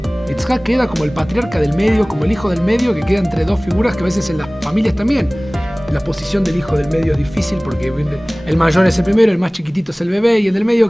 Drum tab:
HH |x-----x--x--x-----------x-----x-----x-----x-x-x-|x-x-x-x-----x-----x-----x-----x-x-x-x-----------|x-----x-----x-----------x-----x-----x-----x-----|x-----x-----x-----x-----x-----x-x-x-x-----------|
SD |------------------------o-----------------------|------------------------o-----------------------|------------------------o-----------------------|------------------------o-----------------------|
BD |o--------o--------------------o--------o--------|o--------o--------------------o--------o--o-----|o-----------------------------o--------o--------|o--------o--------------------o--------o--o-----|

HH |x-----x--x--x-----------x-----x-----x-----x-x---|
SD |------------------------o-----------------------|
BD |o--------o--------------------o--------o--------|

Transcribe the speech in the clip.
Yitzhak queda como el patriarca del medio, como el hijo del medio, que queda entre dos figuras que a veces en las familias también. La posición del hijo del medio es difícil porque el mayor es el primero, el más chiquitito es el bebé, y el del medio